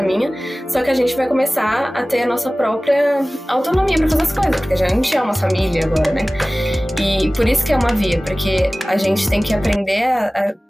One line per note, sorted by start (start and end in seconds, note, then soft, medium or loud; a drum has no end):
0.00 3.70 F3 medium
0.00 3.71 C4 medium
0.00 3.75 D4 medium
0.00 3.70 F4 medium
0.00 3.70 A4 medium
0.00 3.74 D5 medium
0.00 3.70 F5 medium
0.05 3.72 D#4 medium
0.05 3.73 A4 medium
2.35 2.60 D5 medium
3.72 4.88 G1 loud
3.72 4.06 F3 medium
3.72 9.76 A3 medium
3.72 4.07 A#3 medium
3.72 4.08 D4 medium
3.72 9.76 G4 medium
3.72 9.76 A4 medium
3.72 7.39 F5 medium
3.72 kick loud
3.76 4.09 G4 loud
3.88 closed hi-hat soft
3.97 open hi-hat medium
4.08 4.84 F3 loud
4.08 4.87 A#3 medium
4.08 kick loud
4.08 closed hi-hat medium
4.13 4.88 D4 medium
4.13 4.89 G4 loud
4.20 finger snap loud
4.35 closed hi-hat soft
4.43 kick medium
4.43 open hi-hat medium
4.58 closed hi-hat medium
4.85 5.54 F3 medium
4.85 5.56 A#3 medium
4.85 kick loud
4.85 open hi-hat medium
4.91 5.57 D4 medium
4.91 5.59 G4 medium
5.04 closed hi-hat medium
5.04 claves medium
5.12 finger snap loud
5.35 5.57 G2 medium
5.35 open hi-hat medium
5.50 closed hi-hat medium
5.56 6.52 G1 medium
5.56 5.92 F3 medium
5.56 5.92 A#3 medium
5.56 5.93 D4 medium
5.56 5.94 G4 loud
5.56 kick loud
5.73 closed hi-hat soft
5.82 open hi-hat medium
5.93 6.69 F3 loud
5.93 6.71 A#3 medium
5.93 kick loud
5.93 closed hi-hat medium
5.93 claves soft
5.98 6.73 D4 medium
5.98 6.74 G4 loud
6.05 6.29 D5 medium
6.05 finger snap loud
6.20 closed hi-hat soft
6.20 claves soft
6.28 finger snap medium
6.28 kick medium
6.28 open hi-hat medium
6.42 closed hi-hat medium
6.51 7.13 A1 medium
6.51 6.60 C5 medium
6.65 6.71 C5 medium
6.65 claves soft
6.70 7.39 F3 medium
6.70 7.40 A#3 medium
6.70 kick loud
6.70 open hi-hat medium
6.75 7.42 D4 medium
6.75 7.43 G4 medium
6.89 closed hi-hat medium
6.97 finger snap loud
6.97 claves medium
7.12 7.42 G1 loud
7.20 open hi-hat medium
7.35 closed hi-hat medium
7.41 8.57 G1 medium
7.41 7.75 F3 medium
7.41 7.77 A#3 medium
7.41 7.78 D4 medium
7.41 7.78 G4 loud
7.41 9.76 G5 medium
7.41 kick loud
7.58 closed hi-hat soft
7.66 open hi-hat medium
7.77 8.53 F3 loud
7.77 8.55 A#3 medium
7.81 8.57 D4 medium
7.81 kick loud
7.81 closed hi-hat medium
7.85 8.58 G4 loud
7.89 finger snap loud
8.04 closed hi-hat soft
8.12 kick medium
8.12 open hi-hat medium
8.27 closed hi-hat medium
8.54 9.23 F3 medium
8.54 9.25 A#3 medium
8.54 open hi-hat medium
8.58 9.26 D4 medium
8.58 kick loud
8.62 9.28 G4 medium
8.73 closed hi-hat medium
8.73 claves medium
8.81 finger snap loud
9.04 9.26 G2 medium
9.04 open hi-hat medium
9.19 closed hi-hat medium
9.26 9.76 G1 medium
9.26 9.61 F3 medium
9.26 9.62 A#3 medium
9.26 9.62 D4 medium
9.26 9.63 G4 loud
9.26 kick loud
9.42 closed hi-hat soft
9.50 open hi-hat medium
9.62 9.76 F3 loud
9.62 9.76 A#3 medium
9.62 kick loud
9.62 closed hi-hat medium
9.62 claves soft
9.67 9.76 D4 medium
9.67 9.76 G4 loud
9.73 finger snap loud